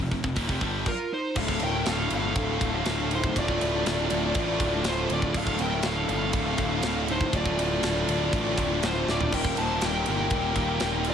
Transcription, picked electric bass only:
0.00 0.11 F1 medium
0.12 0.24 F1 medium
0.24 0.36 F1 medium
0.37 0.48 D#1 medium
0.49 0.61 F1 medium
0.61 0.85 G1 medium
1.36 1.58 D1 medium
1.62 1.83 D1 medium
1.86 2.08 D1 medium
2.11 2.32 G1 medium
2.36 2.58 D1 medium
2.61 2.82 D1 medium
2.86 3.29 D1 medium
3.36 3.57 D1 loud
3.62 3.82 D1 medium
3.86 4.07 D1 medium
4.10 4.31 D1 medium
4.35 4.56 A1 medium
4.59 4.81 D1 medium
4.84 5.05 D1 loud
5.09 5.31 D1 medium
5.35 5.56 D1 loud
5.59 5.80 D1 medium
5.83 6.05 D1 medium
6.09 6.30 G1 medium
6.34 6.55 D1 medium
6.58 6.80 D1 medium
6.82 7.25 D1 medium
7.33 7.54 D1 loud
7.57 7.79 D1 medium
7.82 8.03 D1 medium
8.08 8.29 D1 loud
8.33 8.54 A1 medium
8.58 8.79 D1 medium
8.82 9.03 D1 loud
9.07 9.28 D1 medium
9.33 9.53 D#1 loud
9.57 9.78 D#1 medium
9.83 10.04 D#1 medium
10.08 10.28 G1 loud
10.31 10.52 D#1 medium
10.56 10.77 D#1 medium
10.82 11.14 D#1 medium

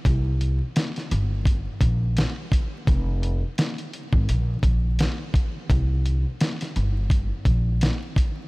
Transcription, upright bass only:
0.05 0.59 C2 loud
1.11 1.65 G1 loud
1.81 2.23 A#1 loud
2.88 3.41 F1 loud
4.13 4.25 G#1 medium
4.29 4.56 A#1 loud
4.63 5.06 A#1 medium
5.70 6.23 C2 loud
6.76 7.30 G1 loud
7.46 7.88 A#1 loud

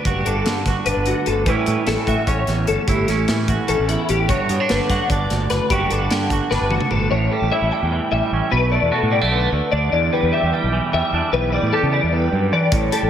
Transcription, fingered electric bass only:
0.05 0.22 F#1 medium
0.26 0.42 G1 medium
0.46 0.62 G2 medium
0.66 0.74 G1 medium
0.86 0.94 G1 medium
0.96 1.12 G1 medium
1.27 1.46 G1 medium
1.46 1.54 A1 medium
1.67 1.75 A2 medium
1.87 1.95 A1 medium
2.07 2.15 A2 medium
2.27 2.44 A1 medium
2.48 2.64 A1 medium
2.68 2.76 G1 medium
2.88 3.04 G1 medium
3.09 3.25 A1 loud
3.29 3.45 A2 medium
3.48 3.56 A1 medium
3.69 3.77 A1 medium
3.79 3.95 A1 medium
4.10 4.31 A1 medium
4.29 4.37 G1 medium
4.49 4.57 G2 medium
4.71 4.79 G1 medium
4.89 4.98 G2 medium
5.10 5.26 G1 medium
5.31 5.47 G1 medium
5.51 5.59 F#1 medium
5.70 5.86 F#1 medium
5.91 6.07 G1 medium
6.11 6.27 G2 medium
6.30 6.39 G1 medium
6.52 6.59 G1 medium
6.61 6.77 G1 medium
6.92 7.08 G1 medium
7.11 7.27 A1 medium
7.42 7.50 A1 medium
7.62 7.70 A1 loud
7.82 7.98 E2 medium
8.12 8.20 A1 medium
8.32 8.40 A1 medium
8.53 8.76 B1 loud
8.82 8.90 E2 medium
9.03 9.18 A2 loud
9.23 9.46 B1 medium
9.52 9.60 D2 loud
9.73 9.88 D2 medium
9.92 10.08 E2 medium
10.23 10.30 E2 medium
10.43 10.51 E2 loud
10.64 10.79 B1 medium
10.94 11.01 E2 medium
11.13 11.21 E2 medium
11.33 11.57 B1 loud
11.63 11.70 A2 medium
11.83 11.99 C#3 medium
12.03 12.27 E2 medium
12.32 12.53 G2 loud
12.53 12.69 E3 medium
12.72 12.89 A1 medium
13.03 13.10 A1 medium

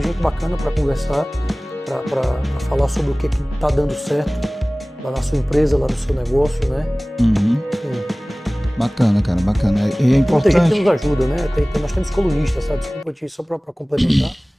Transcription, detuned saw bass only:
0.00 1.11 D#1 medium
1.34 1.49 A#1 medium
2.24 2.56 C#2 loud
2.61 3.34 A#1 medium
3.33 3.65 D#1 medium
3.70 3.87 D#1 loud
4.26 4.41 A#1 medium
5.16 5.49 F#1 loud
5.53 6.96 D#1 medium
7.19 7.34 A#1 medium
8.46 8.62 A#1 medium
9.20 9.52 A#1 medium
9.55 9.72 D#1 loud
10.12 10.27 A#1 medium
11.02 11.34 F#1 loud
11.39 12.81 D#1 medium

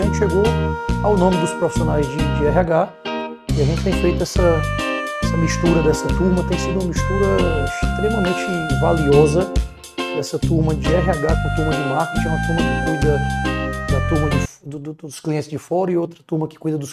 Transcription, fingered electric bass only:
0.03 0.42 D#2 loud
0.46 0.71 D#2 loud
0.90 1.29 A#1 medium
1.77 2.01 A#1 medium
2.20 2.45 C2 medium
2.47 2.62 A#1 medium
3.50 3.89 C2 loud
3.93 4.18 C2 medium
4.36 4.76 G1 medium
5.23 5.63 A1 loud
5.67 5.92 A#1 medium
6.10 6.92 C2 loud
6.97 7.36 F1 loud
7.41 7.65 F1 loud
7.83 8.22 C2 medium
8.71 9.10 C2 medium
9.14 9.38 D2 medium
10.43 10.82 C2 loud
10.87 11.12 C2 loud
11.30 11.69 G1 medium
12.17 12.56 A1 medium
12.60 12.84 A#1 medium
13.03 13.85 C2 loud
13.89 14.28 F1 loud
14.33 14.46 F1 loud

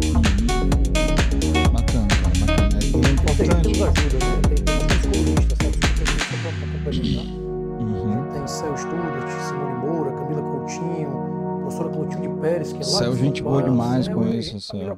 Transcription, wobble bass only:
0.00 0.13 D#2 loud
0.38 0.59 D#1 loud
0.62 1.06 F#1 medium
1.08 1.29 D#1 loud
1.31 1.40 C#2 loud
1.42 1.63 D#2 loud
2.11 2.22 F#1 loud
2.58 2.92 D#1 loud
2.94 3.15 D#2 loud
3.41 3.85 D#2 loud
4.10 4.32 D#1 loud
4.33 4.78 F#1 medium
4.80 5.01 D#1 medium
5.03 5.12 C#2 loud
5.14 5.35 D#2 loud
5.60 5.71 D#2 loud
5.73 6.18 D#1 loud

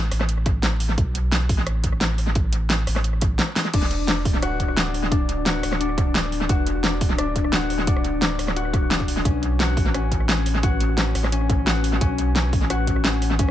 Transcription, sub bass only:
0.00 0.10 A1 medium
0.12 0.97 A1 medium
0.98 1.51 B1 loud
1.49 2.86 A1 medium
2.88 3.39 A1 medium
3.74 4.27 E1 loud
4.25 5.62 D1 medium
5.64 6.48 D1 medium
6.50 7.03 E1 loud
7.01 8.38 D1 medium
8.39 9.24 D1 medium
9.25 9.79 B1 loud
9.77 11.14 A1 medium
11.15 12.00 A1 medium
12.01 12.54 B1 loud
12.53 13.51 A1 medium

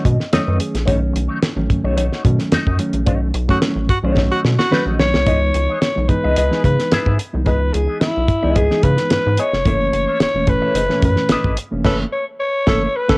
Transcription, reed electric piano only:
0.00 0.17 D#3 loud
0.00 0.14 F#3 medium
0.00 0.14 A3 medium
0.00 0.14 C#4 loud
0.05 0.31 D#5 medium
0.32 0.73 D#3 medium
0.32 0.73 F#3 medium
0.32 0.74 A3 medium
0.32 0.74 C#4 medium
0.32 0.46 C#5 medium
0.47 0.59 B4 medium
0.60 0.85 G#4 medium
0.87 1.38 D#3 medium
0.87 1.38 F#3 medium
0.87 1.38 A3 medium
0.87 1.38 C#4 loud
1.56 2.06 D#3 medium
1.56 2.06 F#3 medium
1.56 2.07 A3 medium
1.56 2.07 C#4 medium
2.25 2.65 D#3 medium
2.25 2.65 F#3 medium
2.25 2.66 A3 medium
2.25 2.66 C#4 medium
2.79 3.29 D#3 medium
2.79 3.30 F#3 medium
2.79 3.30 A3 medium
2.79 3.30 C#4 medium
3.48 3.88 D#3 medium
3.48 3.88 F#3 medium
3.48 3.88 A3 medium
3.48 3.88 C#4 loud
4.03 4.53 D#3 medium
4.03 4.53 F#3 medium
4.03 4.54 A3 medium
4.03 4.54 C#4 loud
4.71 5.12 D#3 medium
4.71 5.12 F#3 medium
4.71 5.12 A3 medium
4.71 5.12 C#4 medium
5.25 5.76 E3 medium
5.25 5.77 G#3 medium
5.25 5.77 B3 medium
5.25 5.77 D#4 medium
5.95 6.05 E3 medium
5.95 6.05 G#3 medium
5.95 6.06 B3 medium
5.95 6.06 D#4 medium
6.08 6.39 E3 medium
6.08 6.39 G#3 medium
6.08 6.39 B3 medium
6.08 6.39 D#4 medium
6.50 7.10 E3 medium
6.50 7.10 G#3 medium
6.50 7.11 B3 medium
6.50 7.11 D#4 medium
7.33 8.13 E3 medium
7.33 8.13 G#3 medium
7.33 8.13 B3 medium
7.33 8.13 D#4 medium
8.43 8.63 E3 medium
8.43 8.63 G#3 medium
8.43 8.63 B3 medium
8.43 8.63 D#4 medium
8.70 9.40 E3 medium
8.70 9.40 G#3 medium
8.70 9.40 B3 medium
8.70 9.40 D#4 medium
9.65 10.16 E3 medium
9.65 10.16 A3 medium
9.65 10.16 A#3 medium
9.65 10.16 C#4 medium
10.35 10.45 E3 medium
10.35 10.45 A3 medium
10.35 10.45 A#3 medium
10.35 10.45 C#4 medium
10.47 10.78 A#2 medium
10.47 10.78 E3 medium
10.47 10.78 A3 medium
10.47 10.78 C#4 medium
10.89 11.50 A#2 medium
10.89 11.49 E3 loud
10.89 11.50 A3 medium
10.89 11.50 C#4 loud
11.71 11.83 E3 medium
11.71 11.83 A3 medium
11.71 11.83 A#3 medium
11.71 11.84 C#4 medium
11.84 12.04 E3 loud
11.84 12.04 A3 medium
11.84 12.04 A#3 loud
11.84 12.04 C#4 medium
12.67 12.86 E3 loud
12.67 12.86 A3 loud
12.67 12.87 A#3 medium
12.67 12.87 C#4 loud
13.09 13.18 E3 loud
13.09 13.18 A3 loud
13.09 13.18 A#3 loud
13.09 13.18 C#4 loud

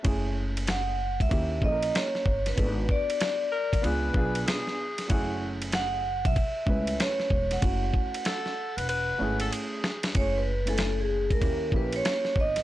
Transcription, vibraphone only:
0.70 1.17 F#5 medium
1.22 1.65 E5 medium
1.64 1.93 D#5 medium
1.96 2.43 C#5 medium
2.48 2.87 B4 medium
2.91 3.81 D5 medium
5.74 6.27 F#5 loud
6.26 6.96 E5 medium
7.01 7.53 C#5 medium
7.53 9.49 F#5 medium
10.17 10.37 C#5 medium
10.38 10.66 B4 medium
10.68 10.97 A4 medium
11.01 11.29 G#4 medium
11.32 11.71 A#4 medium
11.76 11.93 B4 medium
11.96 12.39 C#5 medium
12.40 12.59 D#5 loud
12.60 12.63 B4 medium

